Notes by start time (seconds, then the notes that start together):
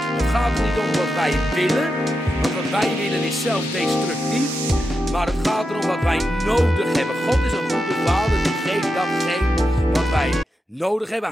Already playing: D#3 A#3 C4 F4 G4, riser
0.02 closed hi-hat
0.20 A#1 D#4, closed hi-hat
0.56 G1 D#3 A#3 C4 A4, closed hi-hat
0.94 snare, closed hi-hat
1.32 G1, closed hi-hat
1.52 snare
1.69 D#3 A#3 C4 G4, snare, closed hi-hat
2.07 closed hi-hat
2.27 C2, kick
2.44 snare, closed hi-hat
2.65 snare
2.82 D#3 A#3 C4 G4, snare, closed hi-hat
3.77 D#3 A#3 C4 G4
4.69 E1 E3 B3 D4 G4, kick, closed hi-hat
4.90 snare
5.07 closed hi-hat
5.28 E1, snare
5.45 E4, snare, closed hi-hat
5.82 E3 B3 D4 G4, closed hi-hat
6.02 kick
6.20 D1 B4, closed hi-hat
6.40 closed hi-hat
6.57 E2 E3 B3 D4 A4, closed hi-hat
6.95 B4, snare, closed hi-hat
7.32 B1, kick, closed hi-hat
7.53 snare
7.69 E3 B3 D4 G4 A4, closed hi-hat
7.91 snare
8.07 kick, closed hi-hat
8.28 E1, kick
8.45 snare, closed hi-hat
8.66 snare
8.83 E3 B3 D4 G4, snare, closed hi-hat
9.20 closed hi-hat
9.41 B1
9.57 B1 E3 B3 D4 A4, closed hi-hat
9.78 kick
9.95 B4, snare, closed hi-hat
10.15 kick
10.32 E1 C#5, snare, closed hi-hat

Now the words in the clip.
Het gaat er niet om wat wij willen, want wat wij willen is zelfdestructief, maar het gaat erom wat wij nodig hebben. God is een goede vader die geeft datgene wat wij nodig hebben.